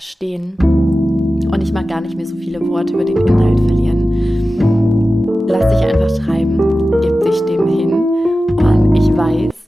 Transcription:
0.59 1.79 D2 loud
0.59 3.22 F3 medium
0.59 3.23 G3 medium
0.59 3.24 C4 medium
0.63 2.58 E4 medium
2.61 2.93 D4 soft
2.61 2.93 F4 medium
2.94 3.15 E4 soft
2.94 3.15 G4 medium
3.16 3.26 G1 medium
3.16 3.29 F4 medium
3.16 3.48 A4 medium
3.25 4.45 G#1 loud
3.25 4.57 F#3 medium
3.25 4.58 A#3 medium
3.25 4.58 C4 medium
3.30 4.59 F4 medium
4.58 5.17 A1 medium
4.58 5.90 G3 medium
4.58 5.91 A#3 medium
4.58 5.92 C#4 medium
4.63 5.93 E4 medium
5.28 5.48 A4 medium
5.50 5.61 A#4 medium
5.50 5.60 C#5 medium
5.60 5.79 A#1 medium
5.60 5.82 C#5 soft
5.60 5.82 E5 medium
5.83 6.15 A#4 medium
5.83 6.14 C#5 medium
5.94 7.12 D2 medium
6.27 7.60 F3 soft
6.27 7.60 G3 soft
6.27 7.60 C4 soft
6.27 7.61 E4 medium
6.59 6.91 G4 medium
6.93 7.20 A#4 medium
7.22 7.27 G#4 medium
7.26 7.61 A4 medium
7.59 7.91 F3 soft
7.59 7.91 G3 soft
7.59 7.91 C4 soft
7.59 7.91 E4 soft
7.59 7.94 G4 medium
7.92 8.24 E4 medium
8.25 8.60 F4 medium
8.49 8.59 G1 medium
8.58 9.08 G#1 loud
8.58 9.51 F#3 medium
8.58 9.51 A#3 soft
8.58 9.51 C4 soft
8.58 8.91 D#4 medium
8.58 9.51 F4 medium
8.92 9.51 D#4 medium
9.15 9.51 A#1 medium

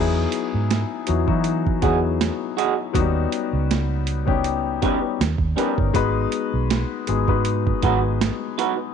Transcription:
0.00 0.25 E2 medium
0.00 1.00 F#3 medium
0.00 1.00 B3 medium
0.00 1.00 D#4 medium
0.00 1.01 E4 medium
0.00 1.01 G#4 loud
0.32 closed hi-hat medium
0.54 0.83 G#2 medium
0.71 snare medium
0.71 closed hi-hat medium
1.07 1.24 E2 medium
1.07 1.25 F#3 medium
1.07 1.25 B3 medium
1.07 1.26 D#4 medium
1.07 1.26 E4 medium
1.07 1.27 F#4 medium
1.07 closed hi-hat medium
1.26 1.85 E3 medium
1.26 1.78 F#3 medium
1.26 1.78 B3 medium
1.26 1.79 D#4 medium
1.26 1.79 E4 medium
1.26 1.79 F#4 medium
1.26 kick medium
1.44 closed hi-hat medium
1.67 kick medium
1.81 2.29 E2 medium
1.81 2.87 F#3 medium
1.81 2.87 B3 medium
1.81 2.87 D#4 medium
1.81 2.88 E4 medium
1.81 1.98 F#4 soft
1.81 2.88 G#4 medium
1.81 1.98 G#4 medium
1.81 1.99 D#5 medium
1.81 kick medium
1.81 closed hi-hat soft
2.21 snare loud
2.21 closed hi-hat medium
2.57 2.73 F#4 medium
2.57 2.73 G#4 medium
2.57 2.74 D#5 medium
2.57 closed hi-hat medium
2.93 3.25 D#2 loud
2.93 3.00 F#3 medium
2.93 4.17 B3 medium
2.93 4.17 C#4 medium
2.93 4.18 D#4 medium
2.93 4.18 F#4 medium
2.93 kick loud
2.93 closed hi-hat medium
2.99 4.20 G3 medium
3.32 closed hi-hat medium
3.53 4.99 C#2 medium
3.71 snare medium
3.71 closed hi-hat medium
4.07 closed hi-hat medium
4.26 4.78 G3 medium
4.26 4.78 B3 medium
4.26 4.78 C#4 medium
4.26 4.79 D#4 medium
4.26 4.79 G4 medium
4.26 kick medium
4.44 closed hi-hat medium
4.82 5.19 G3 medium
4.82 5.19 B3 medium
4.82 4.98 C#4 medium
4.82 5.20 C#4 medium
4.82 5.20 D#4 medium
4.82 4.98 G4 medium
4.82 5.20 G4 medium
4.82 4.99 B4 medium
4.82 kick medium
4.82 closed hi-hat soft
5.21 5.36 D#2 medium
5.21 snare loud
5.21 closed hi-hat medium
5.38 5.53 D#2 medium
5.38 kick medium
5.56 5.91 G3 medium
5.56 5.92 B3 medium
5.56 5.73 C#4 medium
5.56 5.92 C#4 medium
5.56 5.92 D#4 medium
5.56 5.73 G4 medium
5.56 5.93 A#4 medium
5.56 5.73 B4 medium
5.56 closed hi-hat medium
5.78 5.92 G1 medium
5.78 kick medium
5.93 6.25 G#1 medium
5.93 6.99 G#3 medium
5.93 7.00 B3 medium
5.93 7.00 D#4 medium
5.93 7.00 F#4 medium
5.93 7.01 B4 loud
5.93 kick loud
5.93 closed hi-hat medium
6.32 closed hi-hat medium
6.54 6.83 B1 medium
6.70 snare loud
6.70 closed hi-hat medium
7.07 7.24 G#1 medium
7.07 7.25 G#3 medium
7.07 7.26 B3 medium
7.07 7.26 D#4 medium
7.07 7.27 F#4 medium
7.07 7.27 G#4 medium
7.07 closed hi-hat medium
7.27 7.72 G#2 medium
7.27 7.78 G#3 medium
7.27 7.79 B3 medium
7.27 7.79 D#4 medium
7.27 7.79 F#4 medium
7.27 7.79 B4 medium
7.27 kick medium
7.45 closed hi-hat medium
7.67 kick medium
7.81 8.29 G#1 medium
7.81 8.87 G#3 medium
7.81 8.88 B3 medium
7.81 8.88 D#4 medium
7.81 7.98 D#4 medium
7.81 8.88 F#4 medium
7.81 7.99 F#4 medium
7.81 8.88 G#4 medium
7.81 7.99 B4 medium
7.81 kick medium
7.81 closed hi-hat soft
8.21 snare loud
8.21 closed hi-hat medium
8.58 8.73 D#4 medium
8.58 8.74 F#4 medium
8.58 8.74 B4 medium
8.58 closed hi-hat medium

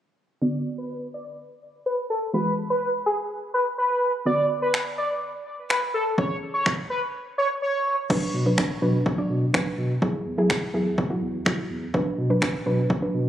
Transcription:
0.42 2.30 D3 medium
0.42 2.30 B3 medium
0.42 2.31 F#4 medium
0.42 0.61 D5 loud
0.78 0.97 B4 medium
1.14 1.24 D5 medium
1.86 1.95 B4 medium
2.10 2.19 A4 medium
2.33 4.22 E3 medium
2.33 4.22 G#3 medium
2.33 4.22 F#4 medium
2.33 2.53 B4 loud
2.70 2.89 B4 medium
3.06 3.16 G#4 medium
3.54 3.63 B4 medium
3.78 4.12 B4 medium
4.25 6.14 D3 medium
4.25 6.14 B3 medium
4.25 6.14 F#4 medium
4.25 4.45 D5 loud
4.62 4.81 B4 medium
4.74 finger snap loud
4.98 5.07 D5 medium
5.70 5.79 B4 medium
5.70 finger snap loud
5.94 6.04 A4 medium
6.18 8.06 E3 medium
6.18 8.06 C#4 medium
6.18 8.06 G#4 medium
6.18 6.37 C#5 loud
6.18 kick loud
6.54 6.73 C#5 medium
6.66 finger snap loud
6.66 kick loud
6.90 7.00 B4 medium
7.38 7.48 C#5 medium
7.62 7.96 C#5 medium
8.10 8.26 B1 loud
8.10 8.34 F#3 medium
8.10 8.34 D4 medium
8.10 8.34 B4 loud
8.10 kick loud
8.10 crash medium
8.34 8.50 B2 loud
8.46 8.70 F#3 medium
8.46 8.70 D4 medium
8.46 8.70 B4 medium
8.58 8.74 B1 loud
8.58 finger snap loud
8.58 kick loud
8.82 8.98 B2 loud
8.82 9.06 F#3 medium
8.82 9.06 D4 medium
8.82 9.06 B4 medium
9.06 9.22 B1 loud
9.06 kick loud
9.18 9.42 F#3 medium
9.18 9.42 D4 medium
9.18 9.42 D5 loud
9.30 9.46 B2 loud
9.54 9.70 B1 loud
9.54 9.85 F#3 medium
9.54 9.86 D4 medium
9.54 9.86 B4 medium
9.54 finger snap loud
9.54 kick loud
9.78 9.94 B2 loud
10.02 10.18 E1 loud
10.02 10.26 F#3 loud
10.02 10.26 E4 medium
10.02 10.26 G#4 loud
10.02 kick loud
10.26 10.42 E2 loud
10.38 10.62 F#3 medium
10.38 10.62 E4 medium
10.38 10.62 G#4 medium
10.50 10.66 E1 loud
10.50 finger snap loud
10.50 kick loud
10.74 10.90 E2 loud
10.74 10.98 F#3 medium
10.74 10.98 E4 medium
10.74 10.98 G#4 loud
10.98 11.14 E1 loud
10.98 kick loud
11.10 11.34 F#3 medium
11.10 11.34 E4 medium
11.10 11.34 F#4 medium
11.22 11.38 E2 medium
11.46 11.62 E1 loud
11.46 11.78 F#3 medium
11.46 11.78 E4 medium
11.46 11.78 F#4 medium
11.46 finger snap loud
11.46 kick loud
11.70 11.86 E2 loud
11.94 12.10 B1 loud
11.94 12.18 F#3 medium
11.94 12.18 D4 medium
11.94 12.18 B4 loud
11.94 kick loud
12.18 12.34 B2 loud
12.30 12.54 F#3 medium
12.30 12.54 D4 medium
12.30 12.54 B4 loud
12.42 12.58 B1 loud
12.42 finger snap loud
12.42 kick loud
12.66 12.82 B2 loud
12.66 12.90 F#3 medium
12.66 12.90 D4 medium
12.66 12.90 B4 loud
12.90 13.06 B1 loud
12.90 kick loud
13.02 13.26 F#3 medium
13.02 13.26 D4 medium
13.02 13.26 B4 loud
13.14 13.28 B2 loud

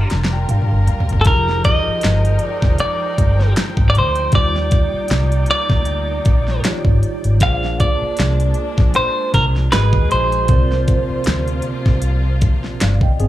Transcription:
0.00 1.21 G3 medium
0.00 1.23 G3 medium
0.00 1.23 D4 medium
0.00 1.23 F4 medium
0.00 1.21 G4 medium
0.00 1.22 A#4 medium
0.00 4.30 A#4 medium
0.00 1.22 D5 medium
0.00 0.49 F5 medium
0.10 0.45 F1 medium
0.10 0.31 A#5 medium
0.10 snare medium
0.10 closed hi-hat medium
0.25 snare medium
0.33 0.48 G5 medium
0.49 0.85 F5 medium
0.49 muted fingered electric bass stroke soft
0.49 closed hi-hat medium
0.49 mid tom medium
0.62 mid tom medium
0.72 0.86 G1 medium
0.87 1.24 F5 medium
0.87 closed hi-hat medium
0.87 floor tom medium
1.00 floor tom medium
1.09 1.27 G1 medium
1.09 closed hi-hat medium
1.09 floor tom medium
1.21 1.27 A4 medium
1.21 7.37 G5 medium
1.21 closed hi-hat medium
1.25 1.78 F1 loud
1.25 4.30 F3 medium
1.25 4.29 F3 medium
1.25 4.30 G#3 medium
1.25 4.30 D#4 medium
1.25 4.31 D#4 medium
1.25 4.30 F4 medium
1.25 4.30 G4 medium
1.25 4.30 G#4 medium
1.25 1.64 A#4 medium
1.25 4.31 A#4 medium
1.25 kick loud
1.49 snare soft
1.64 2.43 D#5 loud
1.64 kick loud
1.64 closed hi-hat medium
1.88 muted fingered electric bass stroke soft
2.01 2.37 G1 medium
2.01 snare loud
2.01 closed hi-hat medium
2.25 closed hi-hat soft
2.39 closed hi-hat medium
2.43 2.80 D5 loud
2.62 2.78 F1 medium
2.62 kick medium
2.62 snare soft
2.78 3.53 D5 medium
2.78 closed hi-hat medium
3.18 3.52 G1 loud
3.18 kick medium
3.18 closed hi-hat medium
3.41 snare soft
3.56 snare loud
3.56 closed hi-hat medium
3.77 3.98 G#1 medium
3.77 kick medium
3.90 3.95 D5 medium
3.95 4.29 D2 medium
3.95 4.35 C5 medium
3.95 closed hi-hat medium
4.15 closed hi-hat soft
4.31 4.85 D#2 loud
4.31 6.59 G3 medium
4.31 7.37 A#3 medium
4.31 7.37 D#4 medium
4.31 6.60 D#4 medium
4.31 6.60 F4 medium
4.31 6.61 G4 medium
4.31 7.37 D5 medium
4.31 5.49 D5 loud
4.31 kick loud
4.31 closed hi-hat medium
4.36 6.61 D5 medium
4.56 snare soft
4.71 kick loud
4.71 closed hi-hat medium
4.94 muted fingered electric bass stroke soft
5.08 5.44 C2 medium
5.08 snare loud
5.08 closed hi-hat medium
5.32 closed hi-hat medium
5.46 closed hi-hat medium
5.51 6.61 D5 medium
5.70 6.19 D2 medium
5.70 kick medium
5.70 snare soft
5.85 closed hi-hat medium
6.25 6.60 A#1 medium
6.25 kick medium
6.25 closed hi-hat medium
6.48 snare soft
6.64 7.41 D#3 medium
6.64 7.41 D#4 medium
6.64 7.40 F4 medium
6.64 7.42 G4 medium
6.64 6.72 C#5 medium
6.64 muted fingered electric bass stroke soft
6.64 snare loud
6.64 closed hi-hat medium
6.73 7.43 D5 medium
6.85 7.00 G#1 medium
6.85 kick medium
7.03 closed hi-hat medium
7.24 7.42 G#1 medium
7.24 closed hi-hat medium
7.40 7.94 A#1 loud
7.40 10.46 G#3 medium
7.40 9.67 A#3 medium
7.40 9.70 A#3 medium
7.40 9.70 D4 medium
7.40 9.68 F4 medium
7.40 9.68 G#4 medium
7.40 9.69 C5 medium
7.40 9.69 D5 medium
7.40 7.78 F5 loud
7.40 kick loud
7.40 closed hi-hat medium
7.64 snare soft
7.80 8.96 D5 loud
7.80 kick medium
7.80 closed hi-hat medium
8.02 muted fingered electric bass stroke soft
8.17 8.52 C2 medium
8.17 snare loud
8.17 closed hi-hat medium
8.40 closed hi-hat medium
8.54 closed hi-hat medium
8.78 8.93 A#1 medium
8.78 kick medium
8.78 snare soft
8.94 9.34 C5 loud
8.94 closed hi-hat medium
9.34 9.67 C2 medium
9.34 9.45 A#4 medium
9.34 kick medium
9.34 closed hi-hat medium
9.56 snare soft
9.72 9.91 G#1 medium
9.72 10.49 G#3 medium
9.72 10.49 D#4 medium
9.72 10.48 F#4 medium
9.72 10.49 F#4 medium
9.72 10.49 G#4 medium
9.72 10.50 G#4 medium
9.72 10.11 B4 medium
9.72 10.50 D#5 medium
9.72 snare loud
9.72 closed hi-hat medium
9.93 10.08 D#2 medium
9.93 kick medium
10.11 10.50 A#1 medium
10.11 12.38 C5 medium
10.11 closed hi-hat medium
10.32 closed hi-hat medium
10.48 11.02 C2 loud
10.48 13.28 C3 medium
10.48 13.28 F3 medium
10.48 13.28 A#3 medium
10.48 13.20 C4 medium
10.48 13.28 F4 medium
10.48 13.28 A#4 medium
10.48 kick loud
10.48 closed hi-hat loud
10.52 12.77 D5 medium
10.72 snare soft
10.88 kick medium
10.88 closed hi-hat medium
11.10 muted fingered electric bass stroke medium
11.24 11.60 D2 medium
11.24 snare loud
11.24 closed hi-hat medium
11.48 closed hi-hat soft
11.62 closed hi-hat medium
11.86 12.42 C2 medium
11.86 kick medium
11.86 snare soft
12.02 closed hi-hat medium
12.41 12.75 A#1 medium
12.41 kick medium
12.41 closed hi-hat medium
12.64 snare soft
12.80 12.99 G1 medium
12.80 13.01 D5 medium
12.80 13.00 F5 medium
12.80 snare loud
12.80 closed hi-hat medium
13.01 13.28 D#5 medium
13.01 13.28 G5 medium
13.01 kick loud
13.20 13.28 G1 medium
13.20 13.28 C4 medium
13.20 13.28 G#4 medium
13.20 closed hi-hat medium

